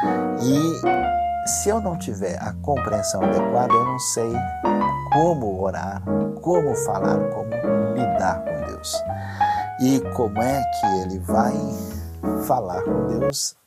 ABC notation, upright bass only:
X:1
M:4/4
L:1/8
Q:"Swing" 1/4=126
K:F#
V:1 name="Upright bass" clef=bass
G,,,2 B,,,2 =D,,2 =E,,2 | F,,2 E,,2 D,, z A,,2 | G,,2 (3F,, D,, B,,, C,,2 E,,2 | F,,2 D,,2 C,, z B,,,2 |
A,,,2 =D,,2 ^D,,2 =G,,2 | G,, z F,,2 D,,2 E,,2 | F,,2 =E,,2 B,,,2 C,,2 |]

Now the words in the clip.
E se eu não tiver a compreensão adequada, eu não sei como orar, como falar, como lidar com Deus. E como é que ele vai falar com Deus?